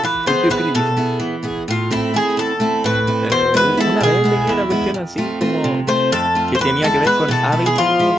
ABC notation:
X:1
M:7/8
L:1/16
Q:1/4=128
K:Am
V:1 name="Bouzouki"
B2 c2 B2 A4 z4 | F2 E2 ^G2 A4 B4 | c2 B2 A2 ^G4 E4 | z8 c2 A3- A/2 c/2 |
B2 A2 B2 A3 ^G F4 |]
V:2 name="Steel-string acoustic guitar"
E,2 [B,E^G]2 [B,EG]2 B,,2 [B,EG]2 E,2 [B,EG]2 | A,,2 [A,CE]2 [A,CE]2 E,,2 [A,CE]2 A,,2 [A,CE]2 | E,,2 [^G,B,E]2 [G,B,E]2 B,,2 [G,B,E]2 E,,2 [G,B,E]2 | F,,2 [A,CF]2 [A,CF]2 C,2 [A,CF]2 F,,2 [A,CF]2 |
E,,2 [^G,B,E]2 [G,B,E]2 B,,2 [G,B,E]2 E,,2 [G,B,E]2 |]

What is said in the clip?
sentido crítico. Eh, una vez leí una cuestión así como que tenía que ver con hábitos